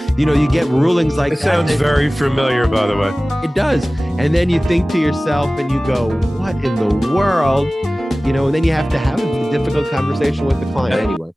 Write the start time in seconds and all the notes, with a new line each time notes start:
Already playing: A#3 F5
0.08 C2 D6 D#6, kick, closed hi-hat
0.22 A#3 D4 D#4 F4
0.35 A#3 D4 D#4 F4 G4, kick, closed hi-hat
0.49 C3, kick, closed hi-hat
0.54 A4
0.62 muted fretless electric bass stroke, snare, closed hi-hat
0.76 C3, closed hi-hat
0.89 snare, closed hi-hat
1.03 C2, closed hi-hat
1.15 closed hi-hat
1.30 closed hi-hat
1.43 G2, closed hi-hat
1.56 A#3 D4 D#4 G4
1.69 A1, snare, closed hi-hat
1.84 A#3 D4 D#4 F4, closed hi-hat
1.96 G#1 A#3 B3 C#4 F#4 F#5 A#5 B5 C#6, kick, snare, open hi-hat
2.10 closed hi-hat
2.22 G#1 C#4, closed hi-hat
2.36 A#3 B3 C#4 D#4 F#4
2.49 A#3 B3 C#4 D#4 F#4, muted fretless electric bass stroke, closed hi-hat
2.64 D#2 E4, kick, closed hi-hat
2.76 F4, snare, closed hi-hat
2.91 G#1 D#4
3.01 C#4, open hi-hat
3.17 G#1 C4, closed hi-hat
3.30 B3, closed hi-hat
3.44 closed hi-hat
3.56 C#2, closed hi-hat
3.72 A#3 B3 C#4 F#4
3.83 D#2, snare, closed hi-hat
3.98 A#3 B3 C#4 F#4, kick, closed hi-hat
4.09 F2, open hi-hat
4.36 F1 A#3 G5 G#5 D#6, kick, closed hi-hat
4.52 G#3 A#3 D#4 G4
4.63 G#3 A#3 D#4 F4, kick, closed hi-hat
4.78 F2, kick, closed hi-hat
4.89 D#4, muted fretless electric bass stroke, snare, closed hi-hat
5.04 F2, closed hi-hat
5.16 closed hi-hat
5.31 F1, closed hi-hat
5.43 F4, closed hi-hat
5.57 snare, closed hi-hat
5.69 C2 D4, closed hi-hat
5.84 G#3 A#3 D#4 G4, snare
5.95 F1, snare, closed hi-hat
6.10 G#3 A#3 D#4 A#4, closed hi-hat
6.22 G1 A#3 C4 F4 A4 F5 A5 C6, kick, open hi-hat
6.36 closed hi-hat
6.48 G1, closed hi-hat
6.64 A#3 C4 F4 C5
6.76 A#3 C4 F4 A4, muted fretless electric bass stroke, closed hi-hat
6.89 D2, kick, closed hi-hat
7.02 G4, snare, closed hi-hat
7.17 G1
7.29 open hi-hat
7.44 G1, closed hi-hat
7.57 A4, closed hi-hat
7.71 closed hi-hat
7.83 G2 F4, closed hi-hat
7.98 A#3 C4 F4 A4, muted fretless electric bass stroke
8.11 D2, snare, closed hi-hat
8.24 A#3 C4 F4 A4, kick, closed hi-hat
8.36 G1, open hi-hat
8.52 muted fretless electric bass stroke
8.63 C2 F5 D6 D#6, kick, closed hi-hat
8.78 A#3 D4 D#4 F4
8.90 A#3 D4 D#4 F4, kick, closed hi-hat
9.05 C3, kick, closed hi-hat
9.17 A4, muted fretless electric bass stroke, snare, closed hi-hat
9.32 C3, closed hi-hat
9.44 closed hi-hat
9.58 C2, closed hi-hat
9.70 A#4, closed hi-hat
9.85 snare, closed hi-hat
9.97 G2 G4, closed hi-hat
10.11 A#3 D4 D#4 F4
10.24 D#2, snare, closed hi-hat
10.38 A#3 D4 D#4 F4, closed hi-hat
10.50 F2 G#3 A#3 D#4 G4 G5 A#5, kick, open hi-hat
10.66 snare, closed hi-hat
10.77 F2, high tom
10.91 G#3 A#3 C4 D#4 F4, snare
11.04 G#3 A#3 D#4 G4, muted fretless electric bass stroke, kick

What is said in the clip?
You know, you get rulings like it that. sounds that, very familiar, by the way. It does. And then you think to yourself and you go, what in the world? You know, and then you have to have a difficult conversation with the client and, anyway.